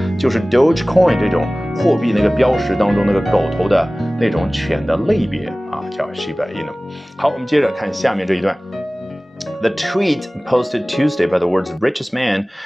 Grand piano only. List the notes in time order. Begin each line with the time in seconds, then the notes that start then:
1.09 A#3 C#4 D#4 A#4
1.80 C#4 C#5
2.17 D#4 D#5
2.46 F#5
2.53 F4 C#5 F5
3.25 F#4 C#5 D#5 F#5
5.46 A#3 F#4
5.81 F#4
6.18 G#4
6.55 A#4
7.28 B4
7.63 A#4 C#5
8.72 D#5
9.37 D#5
9.46 C#5
9.83 C#5 F5
10.56 D#5
10.92 G#4 C#5